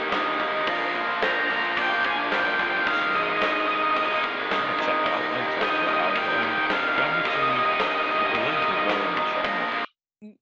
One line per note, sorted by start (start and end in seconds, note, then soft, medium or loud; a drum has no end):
0.00 0.12 D#3 medium
0.00 0.12 G3 medium
0.00 0.13 G3 medium
0.00 0.67 G3 medium
0.00 0.12 A#3 medium
0.00 0.14 A#3 medium
0.00 0.13 D#4 medium
0.00 0.14 D#4 medium
0.00 0.12 F6 loud
0.12 0.30 D#1 loud
0.12 0.53 D#2 loud
0.12 0.54 A#2 loud
0.12 0.28 D#3 loud
0.12 0.27 G3 loud
0.12 0.26 A#3 loud
0.12 0.24 D#4 loud
0.12 0.39 D#6 medium
0.12 snare loud
0.12 crash medium
0.26 0.38 D#3 medium
0.26 0.40 G3 medium
0.26 0.41 A#3 medium
0.26 0.41 D#4 medium
0.39 0.58 G#1 medium
0.39 0.55 D#3 medium
0.39 0.54 G3 medium
0.39 0.54 A#3 medium
0.39 0.52 D#4 medium
0.39 0.68 D#6 medium
0.39 kick medium
0.39 crash medium
0.53 0.67 D#3 medium
0.53 0.67 G3 medium
0.53 0.68 A#3 medium
0.53 0.66 D#4 medium
0.67 0.85 A#1 loud
0.67 1.20 A#2 medium
0.67 0.93 F3 medium
0.67 0.94 A#3 loud
0.67 0.95 D4 loud
0.67 0.96 F4 loud
0.67 1.22 A#6 loud
0.67 kick loud
0.67 crash medium
0.94 1.13 A#1 loud
0.94 1.21 F3 medium
0.94 1.11 A#3 medium
0.94 1.08 D4 medium
0.94 1.06 F4 loud
0.94 crash medium
1.08 1.22 A#3 medium
1.08 1.22 D4 medium
1.08 1.23 F4 medium
1.21 1.40 A#1 loud
1.21 1.77 A#2 loud
1.21 1.48 F3 loud
1.21 1.49 A#3 loud
1.21 1.50 D4 loud
1.21 1.51 F4 loud
1.21 1.31 A#5 loud
1.21 1.50 G6 medium
1.21 snare loud
1.21 crash medium
1.32 1.39 A#5 medium
1.40 1.47 A#5 loud
1.47 1.68 A#2 loud
1.47 1.90 F3 medium
1.47 1.66 A#3 medium
1.47 1.64 D4 loud
1.47 1.55 A#5 medium
1.47 1.77 F6 medium
1.47 crash medium
1.52 1.62 F4 medium
1.56 1.63 A#5 loud
1.63 1.93 A#3 medium
1.63 1.91 D4 medium
1.63 1.89 F4 medium
1.63 1.71 A#5 medium
1.72 1.80 A#5 medium
1.77 1.95 A#1 loud
1.77 2.31 D4 medium
1.77 2.05 G5 loud
1.77 2.32 D6 medium
1.77 kick medium
1.77 crash loud
1.90 2.05 A#3 medium
1.90 2.05 D4 medium
1.90 2.06 F4 medium
2.04 2.23 A#1 medium
2.04 2.31 F3 medium
2.04 2.33 A#3 medium
2.04 2.33 D4 medium
2.04 2.33 F4 medium
2.04 2.32 G#5 loud
2.04 kick medium
2.04 crash medium
2.17 2.32 A#3 medium
2.17 2.31 D4 medium
2.17 2.32 F4 medium
2.31 2.50 G#1 loud
2.31 2.73 A#2 loud
2.31 2.57 F3 loud
2.31 2.47 A#3 loud
2.31 2.46 D4 loud
2.31 2.44 F4 loud
2.31 2.39 G5 medium
2.31 2.58 F6 medium
2.31 snare loud
2.31 crash medium
2.40 2.46 G5 medium
2.45 2.59 A#3 medium
2.45 2.59 D4 medium
2.45 2.60 F4 medium
2.45 2.54 G5 medium
2.54 2.85 F3 medium
2.54 2.61 G5 medium
2.59 2.77 G1 medium
2.59 2.75 A#3 medium
2.59 2.72 D4 medium
2.59 2.71 F4 medium
2.59 2.68 G5 medium
2.59 kick medium
2.59 crash medium
2.68 2.85 F4 medium
2.68 2.76 G5 medium
2.74 2.87 A#3 medium
2.74 2.86 D4 medium
2.74 2.84 G5 medium
2.86 3.05 G#1 loud
2.86 3.39 G#2 medium
2.86 3.12 D#3 medium
2.86 3.13 G#3 loud
2.86 3.15 A#3 loud
2.86 3.16 D#4 loud
2.86 3.16 F5 medium
2.86 3.42 D#6 loud
2.86 kick loud
2.86 crash medium
3.13 3.33 G#1 medium
3.13 3.40 D#3 medium
3.13 3.29 G#3 medium
3.13 3.28 A#3 medium
3.13 3.26 D#4 medium
3.13 3.22 D#5 medium
3.13 crash medium
3.23 3.43 D#4 medium
3.23 3.29 D#5 medium
3.28 3.41 G#3 medium
3.28 3.43 A#3 medium
3.28 3.37 D#5 medium
3.37 3.96 G#2 medium
3.37 3.67 D#3 loud
3.37 3.45 D#5 medium
3.42 3.60 G#1 medium
3.42 3.68 G#3 loud
3.42 3.70 A#3 loud
3.42 3.71 D#4 loud
3.42 3.52 D#5 medium
3.42 3.69 F6 medium
3.42 snare loud
3.42 crash medium
3.52 3.60 D#5 medium
3.60 3.67 D#5 medium
3.68 3.88 C2 medium
3.68 4.10 D#3 medium
3.68 3.84 G#3 medium
3.68 3.83 A#3 medium
3.68 3.81 D#4 medium
3.68 3.75 D#5 medium
3.68 3.97 D#6 medium
3.68 crash medium
3.75 3.83 D#5 medium
3.82 4.11 G#3 medium
3.82 4.10 A#3 medium
3.82 4.09 D#4 medium
3.82 3.90 D#5 medium
3.91 3.98 D#5 medium
3.96 4.14 F1 medium
3.96 4.51 A#3 medium
3.96 4.05 D#5 medium
3.96 4.52 F6 medium
3.96 kick medium
3.96 crash medium
4.06 4.26 D#4 medium
4.06 4.13 D#5 medium
4.11 4.23 G#3 medium
4.11 4.25 A#3 medium
4.11 4.21 D#5 medium
4.23 4.42 C2 medium
4.23 4.50 D#3 medium
4.23 4.51 G#3 medium
4.23 4.52 A#3 medium
4.23 4.53 D#4 medium
4.23 kick medium
4.23 crash medium
4.36 4.51 G#3 medium
4.36 4.52 A#3 medium
4.36 4.53 D#4 medium
4.50 4.70 G#1 loud
4.50 4.92 G#2 loud
4.50 4.76 D#3 loud
4.50 4.65 G#3 loud
4.50 4.65 A#3 loud
4.50 4.63 D#4 loud
4.50 4.78 D#6 medium
4.50 snare loud
4.50 crash medium
4.63 4.77 G#3 medium
4.63 4.79 A#3 medium
4.63 4.80 D#4 medium
4.77 4.97 F2 medium
4.77 5.04 D#3 medium
4.77 4.93 G#3 medium
4.77 4.92 A#3 medium
4.77 4.90 D#4 medium
4.77 5.06 D#6 medium
4.77 kick medium
4.77 crash medium
4.91 5.05 G#3 medium
4.91 5.07 A#3 medium
4.91 5.07 D#4 medium
5.05 5.24 D#1 loud
5.05 5.59 D#2 medium
5.05 5.59 A#2 loud
5.05 5.32 D#3 loud
5.05 5.33 G3 loud
5.05 5.34 A#3 loud
5.05 5.35 D#4 loud
5.05 5.61 A#6 loud
5.05 kick loud
5.05 crash medium
5.32 5.52 D#1 medium
5.32 5.49 D#3 medium
5.32 5.48 G3 medium
5.32 5.47 A#3 medium
5.32 5.46 D#4 medium
5.32 crash medium
5.46 5.61 D#3 medium
5.46 5.62 G3 medium
5.46 5.62 A#3 medium
5.46 5.62 D#4 medium
5.60 5.79 D#1 medium
5.60 6.70 D#2 loud
5.60 6.16 A#2 loud
5.60 5.87 D#3 loud
5.60 5.88 G3 loud
5.60 5.90 A#3 loud
5.60 5.90 D#4 loud
5.60 5.70 D#5 loud
5.60 5.89 G6 medium
5.60 snare loud
5.60 crash loud
5.70 5.77 D#5 medium
5.78 5.86 D#5 medium
5.88 6.07 D#2 loud
5.88 6.03 D#3 medium
5.88 6.02 G3 medium
5.88 6.02 A#3 medium
5.88 6.00 D#4 medium
5.88 5.93 D#5 medium
5.88 6.16 F6 medium
5.88 crash medium
5.93 6.01 D#5 medium
6.01 6.31 D#3 medium
6.01 6.29 G3 medium
6.01 6.29 A#3 medium
6.01 6.27 D#4 medium
6.01 6.10 D#5 medium
6.11 6.19 D#5 medium
6.16 6.34 D#1 loud
6.16 6.70 A#3 medium
6.16 6.26 G5 loud
6.16 6.71 D#6 medium
6.16 kick medium
6.16 crash medium
6.26 6.44 A#3 medium
6.26 6.44 D#4 medium
6.26 6.33 G5 medium
6.31 6.41 D#3 medium
6.31 6.42 G3 medium
6.31 6.41 G5 loud
6.42 6.61 D#1 medium
6.42 6.70 D#3 medium
6.42 6.71 G3 medium
6.42 6.72 A#3 medium
6.42 6.72 D#4 medium
6.42 6.48 G5 medium
6.42 kick medium
6.42 crash medium
6.49 6.57 G5 loud
6.56 6.70 D#3 medium
6.56 6.70 G3 medium
6.56 6.72 A#3 medium
6.56 6.71 D#4 medium
6.56 6.65 G5 medium
6.66 6.72 G5 medium
6.70 6.89 C2 medium
6.70 7.12 D#2 loud
6.70 7.12 A#2 medium
6.70 6.86 D#3 loud
6.70 6.85 G3 loud
6.70 6.85 A#3 loud
6.70 6.82 D#4 loud
6.70 6.80 F5 loud
6.70 6.97 F6 medium
6.70 snare loud
6.70 crash medium
6.80 6.99 D#4 medium
6.80 6.88 F5 medium
6.85 6.96 D#3 medium
6.85 6.97 G3 medium
6.85 6.98 A#3 medium
6.89 6.96 F5 medium
6.96 7.16 D#1 medium
6.96 7.13 D#3 medium
6.96 7.12 G3 medium
6.96 7.12 A#3 medium
6.96 7.10 D#4 medium
6.96 7.04 F5 medium
6.96 7.26 F6 medium
6.96 kick medium
6.96 crash medium
7.05 7.12 F5 loud
7.11 7.25 D#3 medium
7.11 7.26 G3 medium
7.11 7.27 A#3 medium
7.11 7.27 D#4 medium
7.11 7.19 F5 medium
7.20 7.28 F5 medium
7.25 7.43 D#1 loud
7.25 7.78 D#2 loud
7.25 7.79 A#2 medium
7.25 7.51 D#3 loud
7.25 7.52 G3 loud
7.25 7.54 A#3 loud
7.25 7.54 D#4 loud
7.25 7.35 D#5 medium
7.25 7.80 D#6 loud
7.25 kick loud
7.25 crash loud
7.36 7.42 D#5 medium
7.43 7.50 D#5 medium
7.50 7.71 D#1 loud
7.50 7.68 D#3 medium
7.50 7.67 G3 medium
7.50 7.58 D#5 medium
7.50 crash medium
7.55 7.67 A#3 medium
7.55 7.65 D#4 medium
7.59 7.65 D#5 medium
7.65 7.80 D#3 medium
7.65 7.81 G3 medium
7.65 7.82 A#3 medium
7.65 7.82 D#4 medium
7.65 7.73 D#5 medium
7.73 7.81 D#5 medium
7.80 7.99 D#1 medium
7.80 8.35 D#2 loud
7.80 8.35 A#2 loud
7.80 8.07 D#3 loud
7.80 8.08 G3 loud
7.80 8.10 A#3 loud
7.80 8.10 D#4 loud
7.80 7.87 D#5 medium
7.80 8.08 F6 medium
7.80 snare loud
7.80 crash loud
7.88 7.95 D#5 medium
7.95 8.03 D#5 medium
8.03 8.11 D#5 medium
8.07 8.26 G1 loud
8.07 8.23 D#3 medium
8.07 8.22 G3 medium
8.07 8.22 A#3 medium
8.07 8.20 D#4 loud
8.07 8.19 D#5 medium
8.07 8.35 D#6 medium
8.07 crash medium
8.19 8.49 A#3 medium
8.19 8.47 D#4 medium
8.19 8.26 D#5 medium
8.23 8.50 D#3 medium
8.23 8.49 G3 medium
8.23 8.34 D#5 medium
8.34 8.53 C2 loud
8.34 8.89 A#3 medium
8.34 8.41 D#5 medium
8.34 8.90 F6 medium
8.34 kick medium
8.34 crash medium
8.42 8.49 D#5 medium
8.48 8.61 D#3 medium
8.48 8.62 G3 medium
8.48 8.63 A#3 medium
8.48 8.64 D#4 medium
8.48 8.56 D#5 medium
8.56 8.64 D#5 medium
8.62 8.80 G1 medium
8.62 8.90 D#3 medium
8.62 8.90 G3 medium
8.62 8.92 A#3 medium
8.62 8.91 D#4 medium
8.62 8.71 D#5 medium
8.62 kick medium
8.62 crash medium
8.72 8.91 D#4 medium
8.72 8.79 D#5 medium
8.76 8.89 D#3 medium
8.76 8.90 G3 medium
8.76 8.91 A#3 medium
8.76 8.87 D#5 medium
8.89 9.08 D#1 loud
8.89 9.31 D#2 loud
8.89 9.31 A#2 loud
8.89 9.05 D#3 loud
8.89 9.04 G3 loud
8.89 9.04 A#3 loud
8.89 9.02 D#4 loud
8.89 9.17 D#6 medium
8.89 snare loud
8.89 crash medium
9.03 9.16 D#3 medium
9.03 9.17 G3 medium
9.03 9.19 A#3 medium
9.03 9.19 D#4 medium
9.17 9.35 C2 medium
9.17 9.32 D#3 medium
9.17 9.31 G3 medium
9.17 9.31 A#3 medium
9.17 9.29 D#4 medium
9.17 9.45 D#6 medium
9.17 kick medium
9.17 crash medium
9.30 9.44 D#3 medium
9.30 9.44 G3 medium
9.30 9.45 A#3 medium
9.30 9.43 D#4 medium
9.44 9.63 A#1 loud
9.44 9.85 A#2 loud
9.44 9.69 F3 loud
9.44 9.71 A#3 loud
9.44 9.72 D4 loud
9.44 9.73 F4 loud
9.44 9.85 A#6 loud
9.44 kick loud
9.44 crash medium
9.71 9.85 A#1 loud
9.71 9.85 F3 medium
9.71 9.85 A#3 medium
9.71 9.85 D4 medium
9.71 9.83 F4 medium
9.71 crash medium